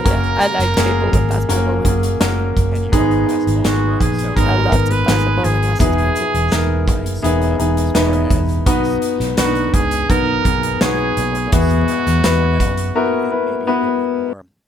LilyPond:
<<
  \new Staff \with { instrumentName = "Trumpet" } { \time 4/4 \key e \lydian \tempo 4 = 84 ais'2~ ais'8 r4. | r4 fis'8 gis'8 ais'8. b'8. gis'8 | gis'2 r2 | r4 fis'8 gis'8 ais'4 gis'4 |
fis'2. r4 | }
  \new Staff \with { instrumentName = "Grand piano" } { \time 4/4 \key e \lydian <ais cis' fis' ais'>4 <ais cis' fis' gis'>4 <ais cis' fis' ais'>8 <ais cis' fis' gis'>8 <ais cis' fis' ais'>4 | <gis b dis' gis'>4 <gis b dis' gis'>4 <gis b dis' gis'>8 <gis b dis' ais'>8 <gis b dis' gis'>4 | <b dis' e' gis'>4 <b dis' e' ais'>4 <b dis' e' gis'>8 <b dis' e' gis'>8 <b dis' e' b'>4 | <b dis' fis' b'>4 <b d' dis' fis' b'>4 <b dis' fis' b'>8 <b dis' fis' gis'>8 <b dis' fis' cis''>4 |
<b e' fis' gis'>4 <b e' fis' b'>4 <b e' fis' ais'>8 <b e' fis' b'>8 <b e' fis' b'>4 | }
  \new Staff \with { instrumentName = "Grand piano" } { \clef bass \time 4/4 \key e \lydian cis4. r2 r8 | <gis, dis>4. r2 r8 | b,4. r2 r8 | r1 |
b,4. r2 r8 | }
  \new Staff \with { instrumentName = "Fingered electric bass" } { \clef bass \time 4/4 \key e \lydian fis,,8 r16 fis,,16 fis,,8 gis,,8 fis,,8 fis,,8 fis,,8 fis,,8 | gis,,8 r16 gis,,16 gis,,8 ais,,8 gis,,8 gis,,8 gis,,8 gis,,8 | e,,8 r16 e,,16 r8 fis,,8 e,,8 e,,8 e,,8 e,,8 | b,,8 r16 b,,16 b,,8 cis,8 b,,8 b,,8 b,,8 b,,8 |
e,8 r16 e,16 e,8 fis,8 r2 | }
  \new DrumStaff \with { instrumentName = "Drums" } \drummode { \time 4/4 <hh bd>16 hh16 hh16 <hh sn>16 <hh sn>8 <hh bd>16 hh16 hh8 <hh bd>16 hh16 <hh sn>8 <hh bd>16 hh16 | <hh bd>16 hh16 hh16 hh16 <hh sn>8 <hh bd>16 hh16 <hh bd>8 <hh bd>16 hh16 <hh sn>8 hh16 hh16 | <hh bd>16 hh16 hh16 hh16 <hh sn>8 <hh bd>16 hh16 hh16 hh16 hh16 hh16 <hh sn>16 hh16 <hh bd>16 hh16 | <hh bd>16 hh16 hh16 <hh sn>16 <hh sn>16 hh16 <hh bd>16 hh16 <hh bd>8 <hh bd>16 hh16 <hh sn>8 hh16 hh16 |
<hh bd>16 hh16 hh16 <hh sn>16 <hh sn>8 <hh bd>16 hh16 r4 r4 | }
>>